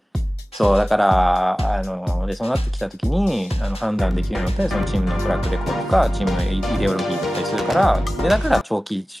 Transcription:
0.15 kick loud
0.15 closed hi-hat medium
0.38 closed hi-hat medium
0.52 snare soft
0.62 kick loud
0.62 snare loud
0.62 closed hi-hat medium
0.74 snare soft
0.87 closed hi-hat medium
1.11 kick loud
1.11 closed hi-hat medium
1.35 closed hi-hat medium
1.59 kick loud
1.59 snare loud
1.59 closed hi-hat medium
1.83 closed hi-hat medium
2.07 kick loud
2.07 closed hi-hat medium
2.31 closed hi-hat medium
2.43 snare soft
2.55 kick loud
2.55 snare loud
2.55 closed hi-hat medium
2.78 closed hi-hat medium
2.91 closed hi-hat soft
3.03 kick loud
3.03 closed hi-hat medium
3.26 open hi-hat medium
3.50 kick loud
3.50 snare loud
3.50 closed hi-hat medium
3.63 snare soft
3.74 snare soft
3.74 closed hi-hat medium
3.99 4.30 G1 loud
3.99 4.07 G2 medium
3.99 7.79 D3 medium
3.99 4.07 G3 medium
3.99 7.79 G3 medium
3.99 7.79 A#3 medium
3.99 4.07 F4 medium
3.99 7.79 F4 medium
3.99 4.07 A#4 medium
3.99 kick loud
3.99 closed hi-hat medium
4.11 high conga medium
4.23 closed hi-hat medium
4.35 4.66 G1 loud
4.35 4.43 G2 medium
4.35 4.43 G3 medium
4.35 4.43 F4 medium
4.35 4.43 A#4 loud
4.35 snare medium
4.46 kick loud
4.46 snare loud
4.46 closed hi-hat medium
4.46 high conga medium
4.60 snare medium
4.70 5.02 G1 medium
4.70 4.84 G2 medium
4.70 4.84 G3 medium
4.70 4.84 F4 medium
4.70 4.84 D5 loud
4.70 closed hi-hat medium
4.83 high conga medium
4.83 low conga medium
4.95 kick loud
4.95 closed hi-hat medium
5.07 5.44 G1 medium
5.07 5.40 G2 medium
5.07 5.40 G3 medium
5.07 5.40 F4 medium
5.07 5.40 D5 loud
5.19 closed hi-hat medium
5.31 high conga medium
5.42 5.52 F1 medium
5.42 5.64 G2 medium
5.42 5.64 G3 medium
5.42 5.64 F4 medium
5.42 5.64 A#4 medium
5.42 kick loud
5.42 snare loud
5.42 closed hi-hat medium
5.66 5.80 G2 medium
5.66 5.80 G3 medium
5.66 5.80 F4 medium
5.66 5.80 A#4 loud
5.66 closed hi-hat medium
5.66 high conga medium
5.66 low conga medium
5.91 6.22 G1 loud
5.91 5.99 G2 medium
5.91 5.99 G3 medium
5.91 5.99 F4 medium
5.91 5.99 A#4 medium
5.91 kick loud
5.91 closed hi-hat medium
6.02 closed hi-hat medium
6.02 high conga medium
6.27 6.58 G1 loud
6.27 6.35 G2 medium
6.27 6.35 G3 medium
6.27 6.35 F4 medium
6.27 6.35 A#4 loud
6.27 closed hi-hat medium
6.38 kick loud
6.38 snare loud
6.38 closed hi-hat medium
6.38 high conga medium
6.62 6.87 G1 medium
6.62 6.76 G2 medium
6.62 6.76 G3 medium
6.62 6.76 F4 medium
6.62 6.76 D5 loud
6.62 closed hi-hat medium
6.75 closed hi-hat soft
6.75 high conga medium
6.75 low conga medium
6.87 closed hi-hat medium
6.99 7.21 G2 medium
6.99 7.21 G3 medium
6.99 7.20 F4 medium
6.99 7.21 D5 loud
7.11 open hi-hat medium
7.23 7.56 G2 medium
7.23 7.56 G3 medium
7.23 7.56 F4 medium
7.23 7.56 A#4 medium
7.23 high conga medium
7.34 snare medium
7.34 closed hi-hat medium
7.47 snare soft
7.59 7.80 G2 medium
7.59 7.80 G3 medium
7.59 7.80 F4 medium
7.59 7.80 A#4 medium
7.59 clap medium
7.59 closed hi-hat medium
7.59 high conga medium
7.71 clap medium
7.71 low conga medium
7.82 8.14 G1 loud
7.82 7.91 G2 medium
7.82 8.61 D3 medium
7.82 7.91 G3 medium
7.82 8.61 G3 medium
7.82 8.61 A#3 medium
7.82 8.61 F4 medium
7.82 7.91 F4 medium
7.82 7.91 A#4 medium
7.82 kick loud
7.82 closed hi-hat medium
7.95 closed hi-hat soft
7.95 high conga medium
8.07 closed hi-hat medium
8.07 open hi-hat loud
8.07 high woodblock medium
8.19 8.50 G1 loud
8.19 8.27 G2 medium
8.19 8.27 G3 medium
8.19 8.27 F4 medium
8.19 8.27 A#4 loud
8.19 snare medium
8.19 closed hi-hat soft
8.30 kick loud
8.30 snare loud
8.30 clap loud
8.30 closed hi-hat medium
8.30 high conga medium
8.43 snare soft
8.43 closed hi-hat soft
8.55 8.61 G1 medium
8.55 8.61 G2 loud
8.55 8.61 G3 medium
8.55 8.61 F4 medium
8.55 8.61 D5 loud
8.55 closed hi-hat medium
8.55 open hi-hat medium

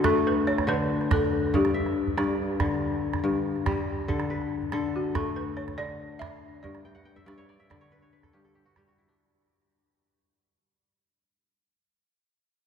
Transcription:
0.00 0.66 D3 medium
0.00 2.04 A3 medium
0.00 0.93 A4 medium
0.00 0.41 B4 medium
0.04 0.14 A4 medium
0.04 calabash thump medium
0.04 calabash click medium
0.27 0.48 B4 medium
0.47 0.69 C#5 medium
0.58 calabash thump medium
0.58 calabash click medium
0.67 1.59 D3 medium
0.67 1.12 B4 medium
1.01 calabash click soft
1.11 2.79 D4 medium
1.11 1.56 A4 medium
1.11 calabash thump medium
1.11 calabash click medium
1.54 2.16 G2 medium
1.54 2.14 G4 medium
1.54 2.17 D5 medium
1.54 calabash thump medium
1.65 calabash click medium
1.74 2.78 E5 medium
1.86 calabash click soft
2.07 calabash thump medium
2.17 3.22 G2 medium
2.17 3.28 D5 medium
2.17 calabash click medium
2.60 4.07 D3 medium
2.60 calabash thump medium
2.60 calabash click medium
3.14 calabash thump medium
3.14 calabash click medium
3.24 4.14 G2 medium
3.56 calabash click soft
3.66 4.14 G3 medium
3.66 calabash thump medium
3.66 calabash click medium
4.08 4.72 D3 medium
4.08 4.73 A4 medium
4.08 calabash thump medium
4.20 calabash click soft
4.30 5.53 B4 medium
4.41 calabash click soft
4.62 calabash thump soft
4.72 5.77 D3 medium
4.72 6.05 A4 medium
4.72 calabash click medium
4.96 5.17 F#4 medium
5.15 7.15 A3 medium
5.15 5.35 A4 medium
5.15 calabash thump medium
5.15 calabash click medium
5.36 5.58 B4 medium
5.57 5.79 C#5 medium
5.68 calabash thump soft
5.68 calabash click medium
5.78 6.69 D3 medium
5.78 6.22 D5 medium
6.19 7.44 D4 medium
6.19 6.64 E5 loud
6.19 calabash thump medium
6.19 calabash click medium
6.63 7.25 G2 medium
6.63 7.23 D5 medium
6.63 calabash thump medium
6.63 calabash click soft
6.75 calabash click soft
6.85 7.05 G5 medium
6.85 calabash click soft
6.95 7.32 F#5 medium
6.95 calabash click soft
7.05 7.99 G5 medium
7.16 7.59 E5 medium
7.16 calabash thump soft
7.16 calabash click soft
7.26 8.32 G2 medium
7.26 7.49 D5 medium
7.26 calabash click medium
7.38 7.76 C#5 medium
7.38 calabash click soft
7.49 7.70 D5 medium
7.49 calabash click soft
7.60 8.63 E5 medium
7.70 9.25 D3 medium
7.70 8.08 D5 medium
7.70 calabash thump medium
7.70 calabash click medium
7.81 8.02 C#5 medium
7.92 8.12 B4 medium
8.02 9.15 C#5 medium
8.13 9.36 B4 medium
8.13 calabash click soft
8.23 8.44 A4 medium
8.23 calabash thump medium
8.23 calabash click soft
8.33 9.25 G2 medium
8.33 8.55 G4 medium
8.45 9.76 A4 medium
8.45 calabash click soft
8.55 8.77 G4 medium
8.66 8.87 F#4 medium
8.76 9.25 G3 medium
8.76 10.18 G4 medium
8.76 calabash thump medium
8.76 calabash click medium
8.87 10.34 F#4 medium
8.87 calabash click soft
8.98 10.55 E4 medium
9.08 10.77 D4 medium
9.08 calabash click soft

